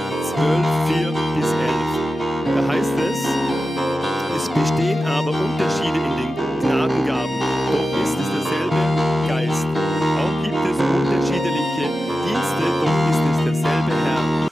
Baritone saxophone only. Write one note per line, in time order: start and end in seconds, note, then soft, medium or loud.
0.11 0.33 F2 medium
0.37 0.59 D#2 loud
0.63 0.96 D#2 loud
1.15 1.37 D#2 medium
1.42 1.64 G2 medium
1.68 2.12 D#2 loud
2.20 2.47 D#2 medium
2.46 2.68 C#2 loud
2.72 3.05 C#2 medium
3.24 3.68 C#2 loud
3.76 3.99 F2 medium
4.03 4.25 G2 loud
4.29 4.51 F2 loud
4.55 4.77 D#2 loud
5.33 5.55 D#2 medium
5.59 5.81 G2 loud
5.85 6.29 D#2 medium
6.37 6.59 C#2 medium
6.63 6.85 C2 loud
6.89 7.22 C2 loud
7.41 7.85 C2 loud
7.93 8.21 D#2 medium
8.19 8.41 G2 loud
8.45 8.67 F2 medium
8.71 8.93 D#2 loud
8.96 9.30 D#2 loud
9.49 9.71 D#2 medium
9.75 9.97 G2 medium
10.01 10.45 D#2 loud
10.53 10.75 D#2 medium
10.79 11.01 C#2 loud
11.04 11.38 C#2 loud
12.09 12.31 F2 medium
12.35 12.57 G2 loud
12.60 12.83 F2 loud
12.86 13.08 D#2 loud
13.12 13.45 D#2 loud
13.64 13.86 D#2 loud
13.90 14.12 G2 loud
14.16 14.48 D#2 medium